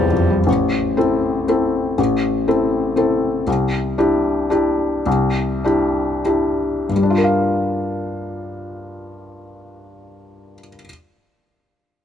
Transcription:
0.00 0.44 A#1 soft
0.00 0.13 E2 soft
0.00 0.13 F2 soft
0.00 0.27 F3 medium
0.00 0.27 G3 medium
0.00 0.30 G3 soft
0.13 0.40 F2 soft
0.30 0.47 G3 soft
0.47 0.96 A1 soft
0.97 1.43 C4 soft
0.97 1.43 E4 soft
0.97 1.44 A4 soft
1.48 1.94 C4 soft
1.48 1.94 E4 soft
1.48 1.95 A4 soft
1.98 2.46 A1 soft
2.48 2.93 C4 soft
2.48 2.93 E4 soft
2.48 2.93 A4 soft
2.96 3.43 C4 soft
2.96 3.43 E4 soft
2.96 3.43 A4 soft
3.47 3.97 C2 soft
3.98 4.47 D4 soft
3.98 4.47 E4 soft
3.98 4.47 G4 soft
4.50 5.01 D4 soft
4.50 5.02 E4 soft
4.50 5.02 G4 soft
5.06 5.62 C2 medium
5.64 6.21 D4 soft
5.64 6.21 E4 soft
5.64 6.22 G4 soft
6.25 6.86 D4 soft
6.25 6.86 E4 soft
6.25 6.86 G4 soft
6.89 10.53 G2 soft
6.96 10.60 G3 soft
7.03 10.67 D4 soft
7.10 10.74 F4 soft
7.17 10.81 A#4 soft
7.24 10.88 F5 soft

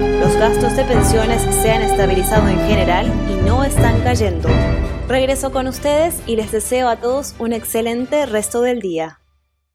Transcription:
0.00 0.96 F1 medium
0.00 0.94 C4 medium
0.00 0.94 F4 medium
0.00 0.77 G#4 loud
0.00 0.94 G#4 medium
0.00 0.94 C5 medium
0.00 0.91 G#5 loud
0.00 0.92 G#5 loud
0.24 0.33 F1 medium
0.24 0.32 F2 medium
0.24 0.33 F3 loud
0.24 0.45 G#3 medium
0.24 0.33 C4 loud
0.24 taiko mid medium
0.59 0.67 F1 medium
0.59 0.67 F2 medium
0.59 0.69 C3 medium
0.59 0.69 G#3 loud
0.59 0.81 C4 medium
0.93 3.77 E1 medium
0.93 1.03 E1 loud
0.93 1.02 E2 loud
0.93 1.15 E3 loud
0.93 3.75 B3 loud
0.93 1.28 B3 loud
0.93 1.28 D4 loud
0.93 3.75 E4 loud
0.93 3.75 G4 medium
0.93 2.33 G4 loud
0.93 3.76 D5 loud
0.93 2.33 G5 loud
0.93 2.36 G5 loud
0.93 taiko loud
1.29 1.39 E1 medium
1.29 1.37 E2 medium
1.29 1.39 E3 medium
1.29 1.51 G3 medium
1.29 1.38 G3 medium
1.66 taiko mid medium
2.00 2.09 E1 medium
2.00 2.08 E2 medium
2.00 2.09 E3 medium
2.00 2.22 G3 medium
2.00 2.09 G3 medium
2.00 taiko mid medium
2.35 2.44 E1 loud
2.35 2.44 E2 loud
2.35 2.57 E3 loud
2.35 2.69 B3 loud
2.35 2.69 D4 loud
2.35 3.05 E4 loud
2.35 3.06 E5 loud
2.35 3.05 E5 loud
2.35 taiko loud
2.71 2.80 E1 medium
2.71 2.79 E2 medium
2.71 2.79 E3 medium
2.71 2.79 G3 medium
2.71 2.92 B3 medium
2.71 taiko high medium
3.06 3.15 E1 medium
3.06 3.14 E2 medium
3.06 3.28 G3 medium
3.06 3.14 G3 medium
3.06 3.15 B3 medium
3.06 3.76 D4 loud
3.06 3.77 D5 loud
3.06 3.78 D5 loud
3.06 taiko high loud
3.41 3.50 E1 medium
3.41 3.50 E2 medium
3.41 3.49 E3 medium
3.41 3.49 G3 medium
3.41 3.63 B3 medium
3.41 taiko low loud
3.76 3.96 E1 loud
3.76 3.97 E1 loud
3.76 3.97 E2 loud
3.76 3.97 G3 loud
3.76 3.97 D4 loud
3.76 4.09 E4 loud
3.76 3.97 E5 loud
3.76 taiko loud
3.76 sub drop loud
4.47 4.87 E1 loud
4.47 4.87 E2 loud
4.47 4.87 G3 medium
4.47 4.87 D4 medium
4.47 4.87 E5 loud
4.47 taiko loud

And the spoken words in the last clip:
los gastos de pensiones se han estabilizado en general y no están cayendo. Regreso con ustedes y les deseo a todos un excelente resto del día.